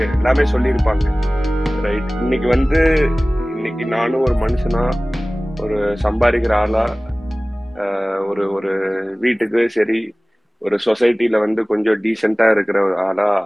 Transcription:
Already playing: 808-style bass B1, analog synth pad G#3 B3 D#4, synth keys D#4 G#4 B4 D#5 G#5
0.14 808-style bass B1, kick
0.35 synth keys G#5, closed hi-hat
0.57 synth keys D#5
0.79 808-style bass F#1, analog synth pad F#3 G#4 A#4, synth keys F#5, kick, closed hi-hat
1.00 808-style bass F#1, synth keys G#4, kick, closed hi-hat
1.23 synth keys F#4, closed hi-hat
1.44 synth keys D#4, closed hi-hat
1.66 synth keys A#3, snare, closed hi-hat
2.09 synth keys F#5, closed hi-hat
2.31 synth keys G#4
2.53 808-style bass E1, analog synth pad E3 E4 F#4, synth keys E6, kick, closed hi-hat
2.75 808-style bass E1, synth keys G#4, kick, closed hi-hat
2.86 cross-stick
2.96 synth keys F#4, closed hi-hat
3.18 808-style bass E1, synth keys E4, kick, closed hi-hat
3.40 synth keys B3
3.83 synth keys E5
4.05 synth keys G#4
4.27 808-style bass D#1, analog synth pad D#3 F#3 C#4 F5, synth keys D#5, kick, closed hi-hat
4.48 808-style bass D#1, synth keys F#4, kick, closed hi-hat
4.70 synth keys F4, closed hi-hat
4.92 synth keys D#4, closed hi-hat
5.14 synth keys C#4, snare, closed hi-hat
5.57 synth keys D#5, closed hi-hat
5.79 synth keys F#4
6.01 808-style bass B1, analog synth pad G#3 B3, synth keys G#5, kick, closed hi-hat
6.23 808-style bass B1, synth keys D#5, kick, closed hi-hat
6.44 synth keys B4, closed hi-hat
6.66 synth keys G#4, open hi-hat
6.87 synth keys D#4, snare, closed hi-hat
7.09 808-style bass B1, kick
7.31 synth keys G#5, closed hi-hat
7.53 synth keys D#5
7.75 analog synth pad F#3 G#4 A#4, synth keys F#5
7.96 synth keys G#4
8.18 synth keys F#4
8.40 synth keys D#4
8.62 synth keys A#3
9.05 synth keys F#5
9.27 synth keys G#4
9.48 analog synth pad E3 F#4, synth keys E6
9.70 synth keys G#4
9.92 synth keys F#4
10.13 synth keys E4
10.35 synth keys B3
10.79 synth keys E5
11.01 synth keys G#4

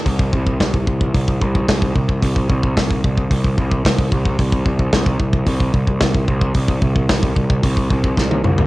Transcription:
0.06 picked electric bass C2, kick, open hi-hat
0.19 kick
0.33 picked electric bass C2, kick
0.47 kick
0.60 picked electric bass C2, kick, snare, open hi-hat
0.74 kick
0.87 picked electric bass C2, kick
1.01 kick
1.14 picked electric bass C2, kick, open hi-hat
1.28 kick
1.42 picked electric bass C2, kick
1.55 kick
1.69 picked electric bass C2, kick, snare, open hi-hat
1.82 kick
1.95 picked electric bass C2, kick
2.09 kick
2.22 picked electric bass C2, kick, open hi-hat
2.36 kick
2.50 picked electric bass C2, kick
2.63 kick
2.77 picked electric bass C2, kick, snare, open hi-hat
2.90 kick
3.04 picked electric bass C2, kick
3.17 kick
3.31 picked electric bass C2, kick, open hi-hat
3.44 kick
3.58 picked electric bass C2, kick
3.71 kick
3.85 picked electric bass C2, kick, snare, open hi-hat
3.98 kick
4.12 picked electric bass C2, kick
4.26 kick
4.39 picked electric bass C2, kick, open hi-hat
4.52 kick
4.66 picked electric bass C2, kick
4.79 kick
4.93 picked electric bass C2, kick, snare, open hi-hat
5.06 kick
5.20 picked electric bass C2, kick
5.33 kick
5.47 picked electric bass C2, kick, open hi-hat
5.60 kick
5.74 picked electric bass C2, kick
5.87 kick
6.00 picked electric bass C2, kick, snare, open hi-hat
6.14 kick
6.28 picked electric bass C2, kick
6.41 kick
6.54 picked electric bass C2, kick, open hi-hat
6.68 kick
6.82 picked electric bass C2, kick
6.95 kick
7.09 picked electric bass C2, kick, snare, open hi-hat
7.23 kick
7.36 picked electric bass C2, kick
7.50 kick
7.63 picked electric bass C2, kick, open hi-hat
7.77 kick
7.90 picked electric bass C2, kick
8.04 kick
8.17 picked electric bass C2, kick, snare
8.31 high tom
8.44 picked electric bass C2, mid tom
8.58 floor tom

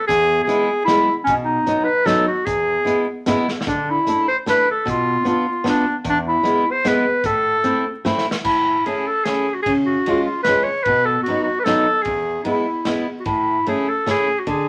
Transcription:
0.07 steel-string acoustic guitar E2, clarinet G#4, kick, closed hi-hat
0.44 steel-string acoustic guitar G#3, clarinet G#4
0.48 steel-string acoustic guitar B3 E4, closed hi-hat
0.85 steel-string acoustic guitar G#3 B3, clarinet E4, snare, closed hi-hat
0.89 steel-string acoustic guitar E4
1.24 clarinet C#4, kick, closed hi-hat
1.28 steel-string acoustic guitar B2
1.43 clarinet D#4
1.66 steel-string acoustic guitar F#3 B3 D#4, closed hi-hat
1.84 clarinet B4
2.06 steel-string acoustic guitar F#3 B3 D#4, clarinet A4, snare, closed hi-hat
2.27 clarinet F#4
2.45 steel-string acoustic guitar E2, clarinet G#4, kick, closed hi-hat
2.85 steel-string acoustic guitar G#3 B3 E4, closed hi-hat
3.26 steel-string acoustic guitar G#3 B3 E4, snare, closed hi-hat
3.49 snare
3.61 snare
3.67 steel-string acoustic guitar D3, clarinet D4, kick, closed hi-hat
3.91 clarinet E4
4.07 steel-string acoustic guitar A3 D4 E4, closed hi-hat
4.28 clarinet C5
4.46 steel-string acoustic guitar A3 D4 E4, clarinet B4, snare, closed hi-hat
4.71 clarinet A4
4.85 steel-string acoustic guitar B2, kick, closed hi-hat
4.90 clarinet F4
5.25 steel-string acoustic guitar B3 D4 F4, clarinet F4, closed hi-hat
5.64 steel-string acoustic guitar B3 D4 F4, snare, closed hi-hat
5.69 clarinet D4
6.04 steel-string acoustic guitar E2, kick, closed hi-hat
6.10 clarinet D4
6.28 clarinet E4
6.43 steel-string acoustic guitar G#3 B3 E4, closed hi-hat
6.71 clarinet C5
6.85 steel-string acoustic guitar G#3 B3 E4, clarinet B4, snare, closed hi-hat
7.24 steel-string acoustic guitar A2, clarinet A4, kick, closed hi-hat
7.64 steel-string acoustic guitar A3 C4 E4, closed hi-hat
8.05 steel-string acoustic guitar A3 C4 E4, snare
8.18 snare
8.31 snare
8.44 steel-string acoustic guitar A2, clarinet E4, kick, crash
8.86 steel-string acoustic guitar A3 C#4 E4, clarinet G#4, ride
9.07 clarinet A4
9.24 steel-string acoustic guitar A3 C#4 E4, clarinet G#4, snare, ride
9.54 clarinet F#4
9.63 steel-string acoustic guitar C#3, clarinet G#4, kick, ride
9.85 clarinet F#4
10.06 steel-string acoustic guitar G#3 C#4 F4, ride
10.24 clarinet F4
10.43 clarinet B4, snare, ride
10.47 steel-string acoustic guitar G#3 C#4 F4
10.64 clarinet C#5
10.84 steel-string acoustic guitar B2, clarinet B4, kick, ride
11.05 clarinet A4
11.23 clarinet F#4, ride
11.28 steel-string acoustic guitar F#3 B3 D#4
11.43 clarinet F#4
11.60 clarinet B4
11.64 steel-string acoustic guitar F#3 B3 D#4, clarinet A4, snare, ride
12.02 clarinet G#4, kick, ride
12.07 steel-string acoustic guitar E2
12.44 steel-string acoustic guitar G#3 B3 E4, clarinet E4, ride
12.85 steel-string acoustic guitar G#3 B3 E4, snare, ride
13.20 clarinet F#4
13.25 steel-string acoustic guitar A2, clarinet E4, kick, ride
13.66 steel-string acoustic guitar A3 C#4 E4, clarinet G#4, ride
13.89 clarinet A4
14.06 steel-string acoustic guitar A3 C#4 E4, clarinet G#4, snare, ride
14.39 clarinet F#4
14.47 steel-string acoustic guitar D3, clarinet G#4, kick, ride

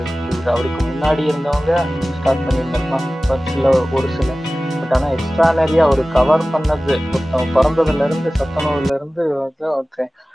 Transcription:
Already playing: picked electric bass E2, harmonium B4 E5 G#5 B5
0.06 clean electric guitar E3 B3 E4 G#4, closed hi-hat
0.31 picked electric bass E2, snare, closed hi-hat
0.56 clean electric guitar E3 B3 E4 G#4, snare, closed hi-hat
0.80 picked electric bass E3, kick, closed hi-hat
1.04 clean electric guitar E3 B3 E4 G#4, kick, snare, closed hi-hat
1.29 snare, closed hi-hat
1.50 picked electric bass E2, harmonium B4 C#5 F#5, kick, closed hi-hat
1.76 clean electric guitar D3 C#4 F#4 B4, closed hi-hat
2.01 picked electric bass E2, snare, closed hi-hat
2.25 clean electric guitar D3 C#4 F#4 B4, closed hi-hat
2.51 picked electric bass E3, kick, closed hi-hat
2.74 clean electric guitar D3 C#4 F#4 B4, kick, closed hi-hat
2.99 closed hi-hat
3.23 picked electric bass E2, kick, closed hi-hat
3.47 clean electric guitar D3 C#4 F#4 B4, closed hi-hat
3.72 picked electric bass E2, snare, closed hi-hat
3.97 clean electric guitar D3 C#4 F#4 B4, closed hi-hat
4.22 picked electric bass E3, kick, closed hi-hat
4.44 clean electric guitar D3 C#4 F#4 B4, closed hi-hat
4.71 closed hi-hat
4.94 picked electric bass E2, harmonium B4 E5 G#5, kick, closed hi-hat
5.18 clean electric guitar G#3 B3 E4 G#4, closed hi-hat
5.43 picked electric bass E2, snare, closed hi-hat
5.67 clean electric guitar G#3 B3 E4 G#4, closed hi-hat
5.92 picked electric bass E3, kick, closed hi-hat
6.16 clean electric guitar G#3 B3 E4 G#4, kick, closed hi-hat
6.41 closed hi-hat
6.64 picked electric bass E2, kick, closed hi-hat
6.88 clean electric guitar G#3 B3 E4 G#4, closed hi-hat
7.12 picked electric bass E2, snare, closed hi-hat
7.38 clean electric guitar G#3 B3 E4 G#4, closed hi-hat
7.62 picked electric bass E3, kick, closed hi-hat
7.86 clean electric guitar G#3 B3 E4 G#4, kick, closed hi-hat
8.11 snare, closed hi-hat
8.35 picked electric bass E2, harmonium B4 C#5 F#5 B5, kick, closed hi-hat
8.59 clean electric guitar D3 C#4 F#4 B4, closed hi-hat
8.84 picked electric bass E2, snare, closed hi-hat

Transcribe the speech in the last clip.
இவர். அவருக்கு முன்னாடி இருந்தவங்க ஸ்டார்ட் பண்ணியிருந்திருக்கலாம். பட் சில ஒரு சில. பட் ஆனா எக்ஸ்ட்ரானரியா அவர் கவர் பண்ணது ஒருத்தவங்க பிறந்ததுல இருந்து சத்தனூர்ல இருந்து வந்து ஒருத்தன்